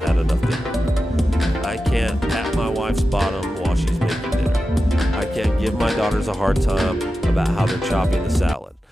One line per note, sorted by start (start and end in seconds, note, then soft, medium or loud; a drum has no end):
0.07 0.38 A1 medium
0.07 1.84 C4 medium
0.07 0.15 C4 medium
0.07 0.15 E4 medium
0.07 0.96 G4 medium
0.07 0.15 G4 medium
0.07 0.96 B4 medium
0.07 1.84 E5 medium
0.07 kick loud
0.07 closed hi-hat medium
0.07 cabasa soft
0.29 cross-stick medium
0.29 closed hi-hat loud
0.29 cabasa medium
0.43 0.49 A2 medium
0.43 0.51 C4 medium
0.43 0.51 E4 medium
0.43 0.51 G4 medium
0.43 0.51 B4 medium
0.43 high conga medium
0.43 cabasa soft
0.52 clap loud
0.52 closed hi-hat medium
0.52 cabasa soft
0.65 0.94 C4 medium
0.65 0.94 E4 medium
0.65 0.94 G4 medium
0.65 0.94 B4 loud
0.65 cross-stick soft
0.74 0.84 A1 medium
0.74 0.83 D5 medium
0.74 closed hi-hat medium
0.74 high conga medium
0.74 cabasa medium
0.88 0.93 D5 medium
0.88 kick loud
0.88 cabasa soft
0.96 1.85 F3 medium
0.96 1.29 C4 medium
0.96 1.29 E4 medium
0.96 1.29 F4 medium
0.96 1.85 A4 medium
0.96 1.29 A4 medium
0.96 1.15 D5 loud
0.96 closed hi-hat medium
0.96 cabasa soft
1.10 1.38 D2 loud
1.19 kick loud
1.19 closed hi-hat loud
1.19 high conga medium
1.19 cabasa medium
1.33 1.52 C4 medium
1.33 1.52 E4 medium
1.33 1.52 F4 medium
1.33 1.52 A4 loud
1.33 closed hi-hat medium
1.33 cabasa soft
1.41 1.52 A1 medium
1.41 clap loud
1.41 closed hi-hat medium
1.41 cabasa soft
1.55 1.63 C4 medium
1.55 1.63 E4 medium
1.55 1.63 F4 medium
1.55 1.63 A4 loud
1.64 1.73 F5 medium
1.64 closed hi-hat loud
1.64 cabasa medium
1.77 1.83 F5 medium
1.77 closed hi-hat soft
1.77 cabasa soft
1.86 2.17 C2 loud
1.86 3.63 D4 medium
1.86 1.99 D4 medium
1.86 1.99 D#4 medium
1.86 1.99 G4 medium
1.86 1.99 A#4 medium
1.86 kick loud
1.86 closed hi-hat medium
1.86 cabasa soft
2.08 cross-stick medium
2.08 closed hi-hat loud
2.08 cabasa medium
2.22 2.29 G1 medium
2.22 2.41 D4 loud
2.22 2.41 D#4 medium
2.22 2.41 G4 medium
2.22 2.41 A#4 loud
2.22 high conga medium
2.22 cabasa soft
2.31 clap loud
2.31 closed hi-hat medium
2.31 cabasa soft
2.44 2.50 D4 medium
2.44 2.50 D#4 medium
2.44 2.50 G4 medium
2.44 2.50 A#4 loud
2.44 cross-stick soft
2.44 clap medium
2.53 2.63 G1 medium
2.53 3.64 A#3 medium
2.53 3.64 F4 medium
2.53 2.62 G4 medium
2.53 3.64 A4 medium
2.53 closed hi-hat loud
2.53 high conga medium
2.53 cabasa medium
2.67 2.72 G4 medium
2.67 cabasa soft
2.76 closed hi-hat medium
2.76 cabasa soft
2.89 3.17 F1 medium
2.89 high conga medium
2.98 kick loud
2.98 closed hi-hat loud
2.98 cabasa medium
3.12 closed hi-hat medium
3.12 cabasa soft
3.20 3.31 D2 medium
3.20 3.29 D4 medium
3.20 3.29 F4 medium
3.20 3.29 A4 medium
3.20 3.29 A#4 medium
3.20 clap loud
3.20 closed hi-hat medium
3.20 cabasa soft
3.43 3.51 D4 medium
3.43 3.51 F4 medium
3.43 3.51 A4 medium
3.43 3.51 A#4 medium
3.43 closed hi-hat medium
3.43 cabasa medium
3.56 closed hi-hat soft
3.56 cabasa soft
3.65 3.96 A1 loud
3.65 3.73 C4 medium
3.65 5.42 C4 medium
3.65 3.73 E4 medium
3.65 3.73 G4 medium
3.65 4.54 G4 medium
3.65 3.73 B4 medium
3.65 4.54 B4 medium
3.65 5.42 E5 medium
3.65 kick loud
3.65 closed hi-hat medium
3.65 cabasa soft
3.88 cross-stick medium
3.88 closed hi-hat loud
3.88 cabasa medium
4.01 4.08 A2 medium
4.01 4.10 C4 medium
4.01 4.10 E4 medium
4.01 4.10 G4 medium
4.01 4.10 B4 medium
4.01 high conga medium
4.01 cabasa soft
4.10 clap loud
4.10 closed hi-hat medium
4.10 cabasa soft
4.24 4.53 C4 medium
4.24 4.53 E4 medium
4.24 4.53 G4 medium
4.24 4.53 B4 loud
4.24 cross-stick soft
4.32 4.43 A1 medium
4.32 4.41 D5 medium
4.32 closed hi-hat medium
4.32 high conga medium
4.32 cabasa medium
4.46 4.52 D5 medium
4.46 kick loud
4.46 cabasa soft
4.55 5.43 F3 medium
4.55 4.88 C4 medium
4.55 4.88 E4 medium
4.55 4.88 F4 medium
4.55 5.43 A4 medium
4.55 4.88 A4 loud
4.55 4.73 D5 loud
4.55 closed hi-hat medium
4.55 cabasa soft
4.68 4.96 D2 medium
4.77 kick loud
4.77 closed hi-hat loud
4.77 high conga medium
4.77 cabasa medium
4.91 5.10 C4 medium
4.91 5.10 E4 medium
4.91 5.10 F4 medium
4.91 5.10 A4 loud
4.91 closed hi-hat medium
4.91 cabasa soft
4.99 5.10 A1 medium
4.99 clap loud
4.99 closed hi-hat medium
4.99 cabasa soft
5.13 5.22 C4 medium
5.13 5.22 E4 medium
5.13 5.22 F4 medium
5.13 5.22 A4 medium
5.22 5.31 C5 medium
5.22 closed hi-hat medium
5.22 cabasa medium
5.36 5.41 C5 medium
5.36 closed hi-hat soft
5.36 cabasa soft
5.44 5.75 C2 loud
5.44 5.57 D4 medium
5.44 5.57 D#4 medium
5.44 5.57 G4 medium
5.44 7.21 A#4 loud
5.44 5.57 A#4 medium
5.44 kick loud
5.44 closed hi-hat medium
5.44 cabasa soft
5.67 cross-stick medium
5.67 closed hi-hat loud
5.67 cabasa medium
5.80 5.87 G1 medium
5.80 5.99 D4 loud
5.80 5.99 D#4 medium
5.80 5.99 G4 loud
5.80 5.99 A#4 loud
5.80 5.86 A#4 medium
5.80 high conga medium
5.80 cabasa soft
5.89 5.98 A#4 medium
5.89 clap loud
5.89 closed hi-hat medium
5.89 cabasa soft
6.03 6.08 D4 medium
6.03 6.08 D#4 medium
6.03 6.08 G4 medium
6.03 6.08 A#4 medium
6.03 cross-stick soft
6.03 clap medium
6.11 6.22 G1 loud
6.11 7.22 D4 medium
6.11 7.22 F4 medium
6.11 7.22 A4 medium
6.11 closed hi-hat medium
6.11 high conga medium
6.11 cabasa medium
6.25 cabasa soft
6.34 closed hi-hat medium
6.34 cabasa soft
6.47 6.75 F1 loud
6.47 high conga medium
6.56 6.65 G4 medium
6.56 kick loud
6.56 closed hi-hat loud
6.56 cabasa medium
6.70 6.76 G4 medium
6.70 closed hi-hat medium
6.70 cabasa soft
6.78 6.89 D2 medium
6.78 6.87 D4 medium
6.78 6.87 F4 medium
6.78 6.87 A4 medium
6.78 6.87 A#4 medium
6.78 clap loud
6.78 closed hi-hat medium
6.78 cabasa soft
6.92 7.23 F4 medium
7.01 7.09 D4 medium
7.01 7.09 F4 medium
7.01 7.09 A4 medium
7.01 7.09 A#4 medium
7.01 closed hi-hat medium
7.01 cabasa medium
7.15 closed hi-hat soft
7.15 cabasa soft
7.23 7.54 A1 medium
7.23 8.53 C4 medium
7.23 7.32 C4 medium
7.23 7.32 E4 medium
7.23 8.12 G4 medium
7.23 7.32 G4 medium
7.23 8.12 B4 medium
7.23 7.32 B4 medium
7.23 8.53 E5 medium
7.23 kick loud
7.23 closed hi-hat medium
7.23 cabasa soft
7.46 cross-stick medium
7.46 closed hi-hat loud
7.46 cabasa medium
7.59 7.66 A2 medium
7.59 7.68 C4 medium
7.59 7.68 E4 medium
7.59 7.68 G4 medium
7.59 7.68 B4 medium
7.59 high conga medium
7.59 cabasa soft
7.68 clap loud
7.68 closed hi-hat medium
7.68 cabasa soft
7.82 8.11 C4 medium
7.82 8.11 E4 medium
7.82 8.11 G4 medium
7.82 8.11 B4 loud
7.82 cross-stick soft
7.90 8.01 A1 loud
7.90 7.99 D5 medium
7.90 closed hi-hat medium
7.90 high conga medium
7.90 cabasa medium
8.04 8.10 D5 medium
8.04 kick loud
8.04 cabasa soft
8.13 8.53 F3 medium
8.13 8.46 C4 medium
8.13 8.46 E4 medium
8.13 8.46 F4 medium
8.13 8.53 A4 medium
8.13 8.46 A4 medium
8.13 8.31 D5 medium
8.13 closed hi-hat medium
8.13 cabasa soft
8.27 8.53 D2 medium
8.35 kick loud
8.35 closed hi-hat loud
8.35 high conga medium
8.35 cabasa medium
8.49 8.53 C4 medium
8.49 8.53 E4 medium
8.49 8.53 F4 medium
8.49 8.53 A4 loud
8.49 closed hi-hat medium
8.49 cabasa soft